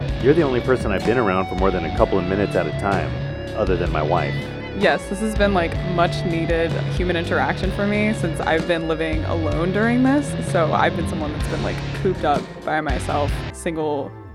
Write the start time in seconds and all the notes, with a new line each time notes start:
0.09 C#1 C#2 C#5, kick, closed hi-hat
0.38 snare
0.64 C#1 C#2, closed hi-hat
1.02 F#5, snare, closed hi-hat
1.57 F#1 F#2, kick, closed hi-hat
1.97 D1 D2 E5, kick, closed hi-hat
2.53 closed hi-hat
2.72 C#1 C#2
2.92 B1 B2 C#5, snare, closed hi-hat
3.19 C#1 C#2
3.47 closed hi-hat
3.66 C#1 C#2, kick
3.85 C#1 C#2 B4, kick, closed hi-hat
4.16 snare
4.40 C#1 C#2, closed hi-hat
4.81 C#5, snare, closed hi-hat
5.35 F#1 F#2, kick, closed hi-hat
5.74 D1 D2 E5, kick, closed hi-hat
6.05 snare
6.30 closed hi-hat
6.50 E1 E2, kick
6.69 C#1 C#2 B4, snare, closed hi-hat
6.97 G1 G2, kick
7.24 closed hi-hat
7.44 D1 D2
7.63 C#1 C#2 C#5, kick, closed hi-hat
7.93 snare
8.18 C#1 C#2, closed hi-hat
8.41 snare
8.58 snare, closed hi-hat
9.13 F#1 F#2 C#5, kick, closed hi-hat
9.51 D1 D2, kick, closed hi-hat
9.81 snare
10.06 closed hi-hat
10.27 E1 E2
10.46 C#1 C#2, snare
10.73 G1 G2, high tom
11.01 mid tom
11.21 D1 D2, floor tom
11.40 C#1 C#2, kick, crash
11.95 C#1 C#2, closed hi-hat
12.15 snare, closed hi-hat
12.34 snare, closed hi-hat
12.62 closed hi-hat
12.89 F#1 F#2, kick, closed hi-hat
13.09 closed hi-hat
13.28 D1 D2, kick, closed hi-hat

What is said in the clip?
You're the only person I've been around for more than a couple of minutes at a time, other than my wife. Yes, this has been like much needed human interaction for me since I've been living alone during this. So I've been someone that's been like cooped up by myself, single